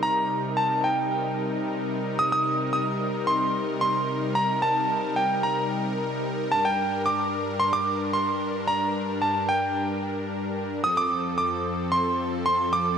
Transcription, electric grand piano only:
\new Staff \with { instrumentName = "Electric grand piano" } { \time 4/4 \key c \dorian \tempo 4 = 111 bes''4 a''8 g''4 r4. | ees'''16 ees'''8. ees'''4 c'''4 c'''4 | bes''8 a''4 g''8 bes''4 r4 | a''16 g''8. d'''4 c'''16 d'''8. c'''4 |
bes''4 a''8 g''4 r4. | ees'''16 d'''8. d'''4 c'''4 c'''8 d'''8 | }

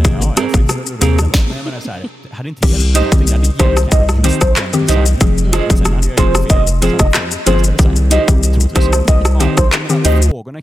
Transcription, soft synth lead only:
\new Staff \with { instrumentName = "Soft synth lead" } { \time 4/4 \key aes \lydian \tempo 4 = 93 r1 | \key c \minor r8 ees''16 r8. c''8 ees''16 r8 c''16 r8 ees''16 r16 | r8 ees''16 r8. c''8 ees''16 r8 ees''16 r8 c''16 r16 | r8 ees''16 r8. c''8 ees''16 r8 c''16 r8 ees''16 r16 | }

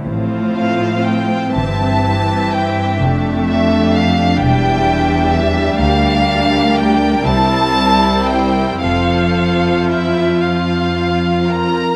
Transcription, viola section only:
\new Staff \with { instrumentName = "Viola section" } { \time 6/8 \key f \major \tempo 4. = 40 << { c'2. | d'2. | d'4. e'4. | f'2. | } \\ { f4. e4. | a4. g4.~ | g4. g4. | f2. | } >> }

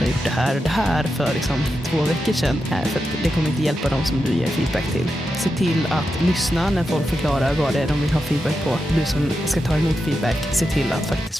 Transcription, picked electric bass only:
\new Staff \with { instrumentName = "Picked electric bass" } { \clef bass \time 4/4 \key e \minor \tempo 4 = 149 e,,8 e,,8 r8 g,,8 e,,8 e,,8 e,,8 a,,8 | e,,8 e,,8 c,8 e,,8 e,,8 e,,8 d,4 | e,,8 e,,8 r8 g,,8 e,,8 e,,8 e,,8 a,,8 | e,,8 e,,8 c,8 e,,8 a,,8 e,,4 b,,8 |
e,,8 e,,8 e,,8 fis,,8 e,,8 d,8 e,,8 e,,8~ | e,,4 g,,4 c,8 e,,8 g,,8 e,,8 | a,,8 a,,8 a,,8 b,,8 a,,8 g,8 a,,8 a,,8 | }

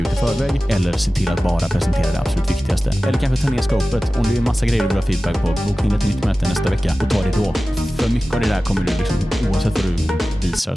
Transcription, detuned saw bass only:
\new Staff \with { instrumentName = "Detuned saw bass" } { \clef bass \time 4/4 \tempo 4 = 136 r8 g,,16 g,,16 r8 g,16 g,,16 r8 g,,16 g,,16 r8 g,,16 g,,16 | r8 g,,16 g,,16 r8 c,16 c,16 r8 g,16 g,16 r8 g,,16 g,,16 | r8 g,,16 g,,16 r8 g,16 g,,16 r8 g,,16 g,,16 r8 g,,16 g,,16 | r8 g,,16 g,,16 r8 c,16 c,16 r8 g,,16 g,,16 r8 c,16 c,16 |
r8 ees,,16 ees,,16 r8 ees,16 ees,,16 r8 ees,,16 ees,,16 r8 ees,,16 ees,,16 | r8 ees,,16 ees,,16 r8 aes,,16 aes,,16 r8 ees,16 ees,16 r8 ees,,16 ees,,16 | }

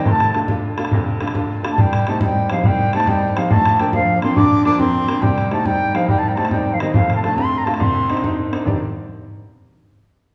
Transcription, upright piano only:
\new Staff \with { instrumentName = "Upright piano" } { \time 12/8 \key c \dorian \tempo 4. = 139 <f,, f,>4 <a d' f'>8 <a d' f'>4 <a d' f'>8 <f,, f,>4 <a d' f'>8 <a d' f'>4 <a d' f'>8 | c,4 <g c' ees'>8 <g c' ees'>4 <g c' ees'>8 c,4 <g c' ees'>8 <g c' ees'>4 <g c' ees'>8 | <bes,, bes,>4 <f bes d'>8 <f bes d'>4 <f bes d'>8 <bes,, bes,>4 <f bes d'>8 <f bes d'>4 <f bes d'>8 | <c, c>4 <g c' ees'>8 <g c' ees'>4 <g c' ees'>8 <c, c>4 <g c' ees'>8 <g c' ees'>4 <g c' ees'>8 |
<f,, f,>4 <a d' f'>8 <a d' f'>4 <a d' f'>8 c,4 <c' d' ees'>8 <c' d' ees'>4 <c' d' ees'>8 | <c, g, ees c' g' d''>8 r1 r4. | }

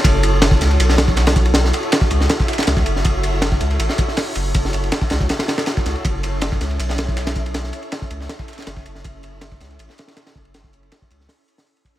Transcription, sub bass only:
\new Staff \with { instrumentName = "Sub bass" } { \clef bass \time 4/4 \key fis \minor \tempo 4 = 160 fis,,4. cis,8 b,,2~ | b,,8 r4 cis,8 r4 cis,8 fis,,8~ | fis,,4. cis,8 a,,8 r4 fis,,8~ | fis,,4 r8 cis,8 r4. cis,8 |
fis,,4. cis,8 b,,2~ | b,,8 r4 cis,8 r4 fis,,8 fis,,8~ | fis,,4. cis,8 a,,8 r4 fis,,8~ | fis,,4 r8 cis,8 r2 | }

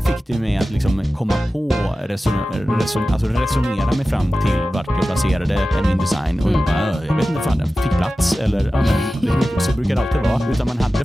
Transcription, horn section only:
\new Staff \with { instrumentName = "Horn section" } { \time 4/4 \key bes \major \tempo 4 = 109 <aes f' c''>16 r2 <aes f' c''>8 r16 <aes f' c''>8 r8 | <c' c''>8 r16 <aes aes'>8. r8. <bes bes'>16 <c' c''>16 r4 r16 | <c' c''>8 r16 <aes aes'>8. r8. <bes bes'>16 <c' c''>16 r4 r16 | <des' des''>8 r16 <bes bes'>8. r8. <c' c''>16 <des' des''>16 r4 r16 |
<des' des''>8 r16 <bes bes'>8. r8. <c' c''>16 <des' des''>16 r4 r16 | }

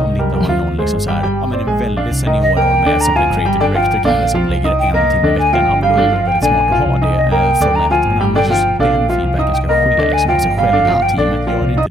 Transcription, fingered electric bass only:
\new Staff \with { instrumentName = "Fingered electric bass" } { \clef bass \time 4/4 \key c \minor \tempo 4 = 202 c,4. d,4. g,,4~ | g,,4. bes,,4. c,4~ | c,4. d,4. g,,4~ | g,,4. bes,,4. c,4~ |
c,4. d,4. g,,4~ | g,,4. bes,,4. c,4~ | c,4. d,4. g,,4~ | g,,4. bes,,4. c,4~ |
c,4. d,4. g,,4~ | g,,4. bes,,4. c,4 | }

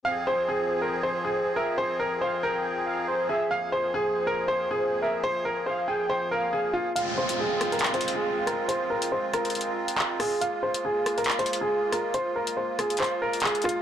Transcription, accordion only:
\new Staff \with { instrumentName = "Accordion" } { \time 4/4 \key f \minor \tempo 4 = 139 << { <f, f aes'>1~ | <f, f aes'>1~ | <f, f aes'>1~ | <f, f aes'>1 |
<aes f'>1~ | <aes f'>1~ | <aes f'>1~ | <aes f'>1 | } \\ { c'1~ | c'1 | bes1~ | bes1 |
c'1~ | c'1 | bes1~ | bes1 | } >> }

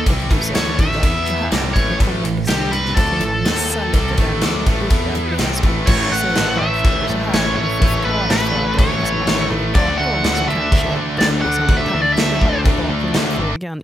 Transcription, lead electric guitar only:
\new Staff \with { instrumentName = "Lead electric guitar" } { \time 4/4 \key e \mixolydian \tempo 4 = 124 r4 cis''8 e''4. r8 cis''8 | r4 g'8 b'8 a'2~ | a'2. r4 | \key d \major cis''8 fis''4 e''4 r8 cis''8 cis''8~ |
cis''8 b'8 b'4 cis''4. r8 | d''8 fis''4 e''4 r8 d''8 fis''8~ | fis''16 e''8 d''16 e''4 r2 | }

